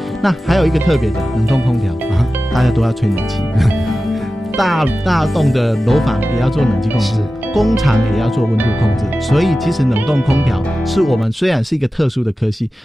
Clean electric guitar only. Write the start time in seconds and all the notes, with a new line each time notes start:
0.81 C5
1.48 D5
2.01 E5
2.35 C5
3.18 D5
3.71 E5
4.54 C5
4.87 D5
6.23 C5
6.91 D5
7.43 E5
7.77 C5
8.60 D5
9.13 E5
9.96 B4
10.30 D5